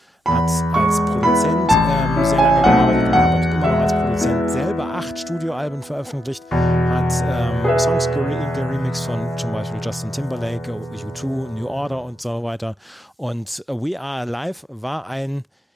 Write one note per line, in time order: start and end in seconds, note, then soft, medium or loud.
0.26 1.66 E2 soft
0.26 0.75 B5 medium
0.74 1.52 G#3 soft
0.74 1.23 C#6 medium
1.23 1.66 B3 soft
1.23 1.67 E4 soft
1.23 1.70 B5 medium
1.69 2.61 A1 medium
1.69 2.39 A5 medium
2.16 2.60 C#4 soft
2.16 2.61 E4 soft
2.38 2.63 G#5 medium
2.64 3.13 B1 medium
2.64 3.11 A3 soft
2.64 3.11 C4 soft
2.64 3.11 D#4 soft
2.64 3.12 F#5 medium
3.13 4.71 E2 soft
3.13 3.65 F#5 medium
3.64 4.54 G#3 soft
3.64 6.21 E5 medium
4.21 6.47 B3 soft
4.21 6.47 E4 soft
6.51 11.27 E2 medium
6.51 11.27 B2 medium
7.64 11.36 G#4 soft
7.64 11.37 B4 soft
7.64 11.38 E5 soft